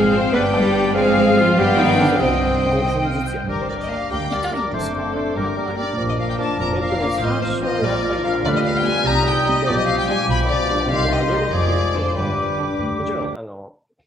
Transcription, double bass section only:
Already playing: G#1
0.34 G1
0.95 G#1
1.57 G1
2.20 C2
3.48 G1
4.11 D2
4.73 F#1
5.36 G1
5.98 A#1
6.59 F1
7.22 A1
7.82 A#1
8.44 D2
9.06 C2
9.66 B1
10.29 B1
10.90 C2
11.53 F1
12.16 G1
12.80 D2

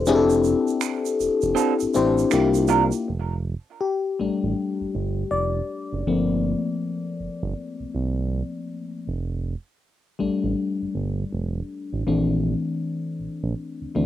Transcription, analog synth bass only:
0.07 F1
1.20 F1
1.43 F1
1.81 A1
1.96 A1
2.33 C2
3.08 F1
4.20 A1
4.43 A1
4.81 G1
4.95 G1
5.31 F1
5.93 F#1
6.06 G1
7.20 G1
7.43 G1
7.80 C2
7.95 C2
9.08 F1
10.21 A1
10.44 A1
10.81 G1
10.95 G1
11.33 F1
11.93 A1
12.07 A#1
13.20 A#1
13.43 A#1
13.81 D2
13.96 D2

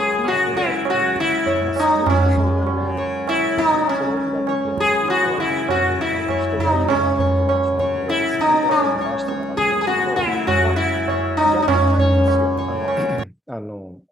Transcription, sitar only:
0.00 G#4
0.28 F#4
0.57 E4
0.90 F#4
1.20 E4
1.47 C#5
1.79 D#4
2.10 C#4
2.98 C#5
3.29 E4
3.58 D#4
3.89 C#4
4.49 C#5
4.80 G#4
5.10 F#4
5.40 E4
5.70 F#4
6.01 E4
6.30 C#5
6.60 D#4
6.90 C#4
7.20 C#5
7.49 C#5
7.80 C#5
8.10 E4
8.41 D#4
8.71 C#4
9.01 C#5
9.28 C#5
9.57 G#4
9.81 G#4
9.87 F#4
10.16 E4
10.47 F#4
10.76 E4
11.09 C#5
11.37 D#4
11.62 D#4
11.68 C#4
11.99 C#5
12.58 C#5
12.88 C#5
13.19 C#5

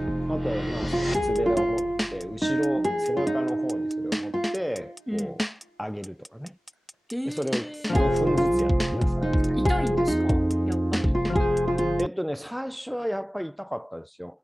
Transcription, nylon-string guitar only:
Already playing: D#4
0.93 F4
1.15 G#4
1.46 F4
1.57 F4
2.42 D#4
2.85 G#4
3.17 F4
3.27 D#4
4.34 F4
7.95 G#4
8.27 F4
8.38 F4
9.22 D#4
9.65 G#4
9.97 F4
10.07 D#4
11.15 F4
11.35 G#4
11.68 F4
11.79 F4

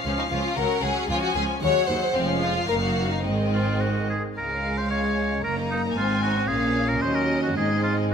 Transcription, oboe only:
3.53 F4
3.81 F#4
4.10 G#4
4.37 A#4
4.77 C5
4.90 C#5
5.44 A#4
5.71 D#4
5.97 F4
6.23 F#4
6.48 G#4
6.88 A#4
7.02 C5
7.15 A#4
7.43 F#4
7.57 G#4
7.83 F4

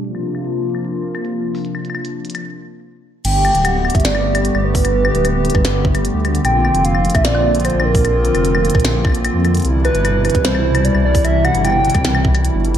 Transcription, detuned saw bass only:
3.25 G1
3.55 D1
3.95 G1
4.55 G1
5.15 D1
5.55 G1
5.85 G1
6.15 D2
6.45 A#1
6.75 F1
7.15 A#1
7.75 A#1
8.35 F1
8.75 A#1
9.05 A#1
9.35 F2
9.65 C2
9.95 G1
10.35 C2
10.95 C2
11.55 G1
11.95 C2
12.25 C2
12.55 G1

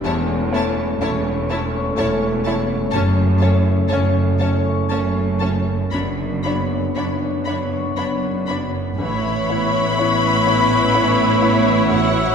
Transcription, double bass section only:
0.06 E1
1.02 E1
1.97 E1
2.93 F#1
3.90 F#1
4.90 F#1
5.92 F#1
6.97 F#1
7.97 F#1
8.99 A1

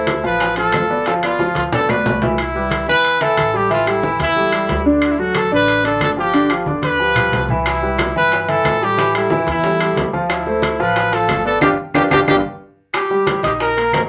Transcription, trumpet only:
Already playing: E4
0.26 B4
0.58 A4
1.07 A4
1.24 F4
1.57 F4
1.74 A4
1.90 B4
2.40 E4
2.89 B4
3.22 A4
3.57 G4
3.73 F4
3.90 E4
4.23 E4
5.05 F#4
5.11 E4
5.19 F#4
5.37 A4
5.54 B4
5.86 A4
6.03 A4
6.20 G4
6.85 B4
7.68 E4
8.17 B4
8.42 B4
8.49 A4
8.84 G4
9.16 E4
9.50 E4
10.32 E4
10.81 B4
11.14 A4
11.47 A4
11.62 G4
11.95 G4
12.12 G4
12.29 G4
12.95 G4
13.45 G4
13.61 A#4
13.95 A#4

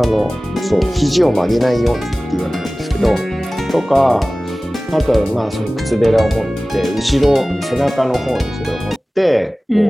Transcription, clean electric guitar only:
0.03 F4 G#4 D#5
0.18 muted clean electric guitar stroke
0.29 F4 G#4 D#5
0.43 F4 G#4 D#5
0.55 muted clean electric guitar stroke
0.69 muted clean electric guitar stroke
0.81 F4 G#4 D#5
0.96 F4 G#4 D#5
1.08 muted clean electric guitar stroke
1.22 D4 G#4 D5
1.34 D4 G#4 C#5
1.48 muted clean electric guitar stroke
1.74 muted clean electric guitar stroke
1.86 D4 G#4 C#5
2.00 muted clean electric guitar stroke
2.12 F#4 C#5 F5
2.26 muted clean electric guitar stroke
2.38 F#4 C#5 F5
2.53 F#4 C#5 F5
2.65 muted clean electric guitar stroke
2.79 muted clean electric guitar stroke
2.90 F#4 C#5 F5
3.05 F#4 C#5 F5
3.17 muted clean electric guitar stroke
3.31 F#4 C#5 F#5
3.43 F#4 C#5 F5
3.58 muted clean electric guitar stroke
3.83 muted clean electric guitar stroke
3.95 F#4 C#5 F5
4.10 muted clean electric guitar stroke
4.22 D#4 A4 C#5
4.35 muted clean electric guitar stroke
4.47 D#4 A4 C#5
4.61 D#4 A4 C#5
4.74 muted clean electric guitar stroke
4.88 muted clean electric guitar stroke
5.00 D#4 A4 C#5
5.14 D#4 A4 C#5
5.26 muted clean electric guitar stroke
5.40 D#4 A4 D#5
5.51 D#4 A4 C#5
5.66 muted clean electric guitar stroke
5.92 muted clean electric guitar stroke
6.04 D#4 A4 C#5
6.19 muted clean electric guitar stroke
6.30 F4 G#4 C#5
6.45 muted clean electric guitar stroke
6.56 F4 G#4 C#5
6.71 F4 G#4 C#5
6.83 muted clean electric guitar stroke
6.97 muted clean electric guitar stroke
7.10 F4 G#4 C#5
7.24 F4 G#4 C#5
7.50 muted clean electric guitar stroke
7.61 F4 G#4 C#5
7.76 muted clean electric guitar stroke
8.02 muted clean electric guitar stroke
8.14 F4 G#4 C#5
8.28 muted clean electric guitar stroke
8.40 F#4 B4 D#5
8.55 muted clean electric guitar stroke
8.66 F#4 B4 D#5
8.80 F#4 B4 D#5
8.92 muted clean electric guitar stroke

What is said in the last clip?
あの、そう。う、ん肘を曲げないようにって言われるんですけけど、と、か、あとはまあその靴べらを持って、後ろ、うん背中の方にそれを持って、うん。